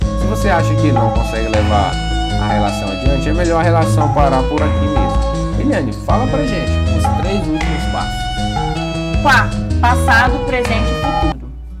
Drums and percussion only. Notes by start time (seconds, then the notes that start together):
0.01 kick, open hi-hat, shaker
0.21 open hi-hat
0.41 shaker
0.58 open hi-hat, shaker
0.77 open hi-hat, shaker
0.96 open hi-hat, low woodblock
1.16 kick, shaker
1.35 shaker
1.54 finger snap, open hi-hat, shaker
1.72 open hi-hat
1.93 shaker
2.11 open hi-hat
2.30 open hi-hat, shaker
2.49 open hi-hat, low woodblock
2.68 shaker
2.87 shaker
3.05 kick, open hi-hat, shaker
3.34 open hi-hat
3.44 shaker
3.62 open hi-hat, shaker
3.82 open hi-hat, shaker
4.00 open hi-hat, low woodblock
4.19 kick, shaker
4.26 shaker
4.33 shaker
4.39 shaker
4.57 finger snap, open hi-hat, shaker
4.86 open hi-hat
4.96 kick, low woodblock, shaker
5.09 shaker
5.13 kick, open hi-hat, shaker
5.18 open hi-hat, shaker
5.23 open hi-hat
5.28 open hi-hat
5.33 open hi-hat, shaker
5.38 open hi-hat
5.42 open hi-hat
5.47 open hi-hat
5.53 open hi-hat
5.72 shaker
5.92 shaker
6.09 kick, open hi-hat, shaker
6.29 open hi-hat
6.31 open hi-hat
6.33 open hi-hat
6.36 open hi-hat
6.38 open hi-hat
6.41 open hi-hat
6.43 open hi-hat
6.45 open hi-hat, shaker
6.66 open hi-hat, shaker
6.86 open hi-hat, shaker
7.04 open hi-hat, low woodblock
7.23 kick, shaker
7.44 shaker
7.61 finger snap, open hi-hat, shaker
7.80 open hi-hat
8.00 shaker
8.18 open hi-hat, shaker
8.37 open hi-hat, shaker
8.56 open hi-hat, low woodblock
8.76 shaker
8.95 shaker
9.13 kick, open hi-hat, shaker
9.32 open hi-hat
9.52 shaker
9.70 open hi-hat, shaker
9.89 open hi-hat, shaker
10.08 open hi-hat, low woodblock
10.27 kick, shaker
10.47 shaker
10.65 finger snap, open hi-hat, shaker
10.84 open hi-hat
11.03 kick, low woodblock, shaker
11.10 low woodblock
11.17 low woodblock
11.22 kick, open hi-hat, low woodblock, shaker